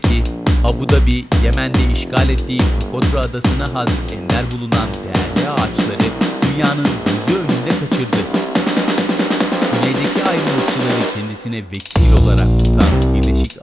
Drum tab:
CC |--------------------------------|--------------------------------|--------------------------------|--------------------------------|
HH |x---x---x---x---x---x---x---x---|x---x---x---x---x---x---x---x---|x---x---x---x---x---x---x---x---|x---x---x---x---x---x---x---x---|
SD |o-------o-------o-------o-------|o-------o-------o-------o-------|o-------o-------o-------o-------|o---o---o---o---o---o---o---o---|
BD |o-------o-------o-------o-------|o-------o-------o-------o-------|o-------o-------o-------o-------|o-------o-------o-------o-------|

CC |--------------------------------|--------------------------------|--------------------------------|x-------------------------------|
HH |x---x---x---x---x---x---x---x---|x---x---x---x---x---x---x---x---|x---x---x---x---------------xxxx|x---x---x---xx--x---x---x---xx--|
SD |o---o---o---o---o---o---o---o---|o-o-o-o-o-o-o-o-o-o-o-o-o-o-o-o-|o-o-o-o-o-o-o-o-----------------|----------------o---------------|
BD |o-------o-------o-------o-------|o-------o-------o-------o-------|o-------o-----------------------|o---o---------------------------|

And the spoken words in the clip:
ki Abu Dhabi, Yemen'de işgal ettiği Sokotra adasına has ender bulunan değerli ağaçları dünyanın gözü önünde kaçırdı. Güneydeki ayrılıkçıları kendisine vekil olarak tutan Birleşik